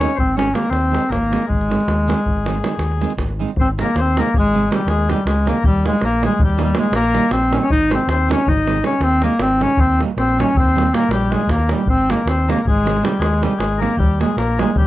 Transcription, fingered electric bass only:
0.18 0.50 G#1 medium
0.71 0.94 D#2 medium
1.10 1.33 G#1 loud
1.49 1.72 G#1 loud
1.87 2.11 D#2 medium
2.25 2.58 G#1 medium
2.79 3.02 D#2 loud
3.17 3.41 G#1 loud
3.56 3.79 G#1 loud
3.96 4.18 D#2 medium
4.33 4.65 G#1 medium
4.87 5.10 D#2 loud
5.25 5.48 C#2 medium
5.63 5.86 D#2 loud
6.02 6.25 A#1 medium
6.39 6.71 D#2 medium
6.92 7.15 A#1 loud
7.31 7.54 A#1 loud
7.70 7.93 G#1 loud
8.07 8.31 D#2 medium
8.46 8.79 G#1 loud
9.00 9.24 D#2 medium
9.39 9.62 G#1 loud
9.77 10.01 D#2 loud
10.17 10.40 A#1 medium
10.55 10.87 D#2 loud
11.09 11.32 A#1 medium
11.47 11.71 D#2 medium
11.86 12.10 G#1 medium
12.26 12.50 D#2 medium
12.65 12.97 G#1 loud
13.20 13.43 D#2 medium
13.59 13.82 G#1 medium
13.97 14.21 D#2 medium
14.37 14.60 A#1 medium
14.76 14.87 D#2 medium

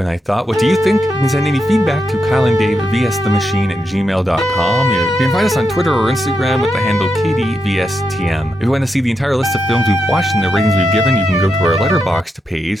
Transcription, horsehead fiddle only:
0.52 1.12 A4 medium
1.10 1.61 G4 medium
1.59 1.88 A4 medium
1.86 2.10 G4 medium
2.09 2.81 A4 medium
2.79 3.96 G4 medium
4.38 5.53 B4 medium
5.51 5.72 A4 medium
5.70 6.57 G4 medium
6.55 7.17 B4 medium
7.15 7.44 A4 medium
7.42 8.73 G4 medium
9.43 10.58 G5 medium
10.56 11.35 E5 medium
11.34 11.49 D5 medium
11.50 11.67 E5 medium
11.65 11.79 D5 medium
11.78 11.91 E5 medium
11.90 12.02 D5 medium
12.01 12.11 B4 medium
12.12 12.20 B4 medium

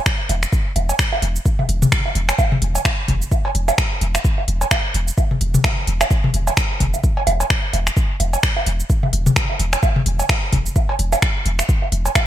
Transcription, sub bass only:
0.29 0.45 E1 loud
0.76 0.92 E1 loud
1.22 1.38 E1 loud
1.69 1.85 E1 medium
2.15 2.31 E1 loud
2.62 2.78 E1 loud
3.08 3.24 E1 medium
3.55 3.71 E1 medium
4.01 4.17 E1 loud
4.48 4.64 E1 loud
4.94 5.10 E1 medium
5.41 5.57 E1 medium
5.87 6.03 E1 loud
6.34 6.50 E1 loud
6.80 6.96 E1 loud
7.27 7.43 E1 medium
7.73 7.89 E1 loud
8.20 8.36 E1 loud
8.66 8.83 E1 loud
9.13 9.29 E1 medium
9.60 9.76 E1 loud
10.06 10.22 E1 loud
10.53 10.69 E1 loud
10.99 11.15 E1 medium
11.46 11.62 E1 medium
11.92 12.08 E1 loud

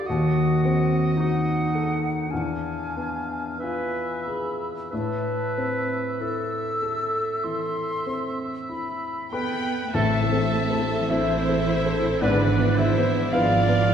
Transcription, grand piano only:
0.10 2.28 D#2 medium
0.65 1.52 C4 soft
1.20 2.08 F#4 soft
1.75 2.32 A4 soft
2.33 4.88 E2 soft
2.97 4.01 B3 soft
3.63 4.66 F4 soft
4.27 4.92 G#4 soft
4.93 7.41 A2 soft
5.58 6.58 C4 soft
6.21 7.20 E4 soft
6.82 7.82 A4 soft
7.44 8.44 E3 soft
8.06 9.07 C4 soft
8.69 9.71 E4 soft
9.33 9.94 A4 soft
9.33 9.91 B4 soft
9.33 9.90 B5 medium
9.94 10.32 A2 medium
9.94 10.31 A4 soft
9.94 11.06 E5 soft
9.94 11.06 A5 medium
10.32 10.67 C4 soft
10.32 10.67 E4 soft
10.32 10.67 A4 soft
10.70 11.05 C4 soft
10.70 11.06 E4 soft
10.70 11.06 A4 soft
11.09 11.45 C4 soft
11.09 11.47 E4 soft
11.09 11.45 A4 soft
11.09 12.19 C5 soft
11.09 12.18 E5 medium
11.48 11.82 C4 soft
11.48 11.82 E4 soft
11.48 11.82 A4 soft
11.85 12.19 C4 soft
11.85 12.19 E4 soft
11.85 12.19 A4 soft
12.22 12.58 G#2 medium
12.22 12.75 D4 soft
12.22 12.58 B4 soft
12.22 12.74 D5 medium
12.59 12.92 B3 soft
12.59 12.77 E4 soft
12.59 12.93 B4 soft
12.78 12.96 E4 soft
12.78 13.29 E5 medium
12.98 13.30 B3 soft
12.98 13.30 E4 soft
12.98 13.30 B4 soft
13.33 13.65 B3 soft
13.33 13.66 E4 soft
13.33 13.94 F4 medium
13.33 13.66 B4 soft
13.33 13.94 F5 medium
13.69 13.94 B3 soft
13.69 13.94 E4 soft
13.69 13.94 B4 soft

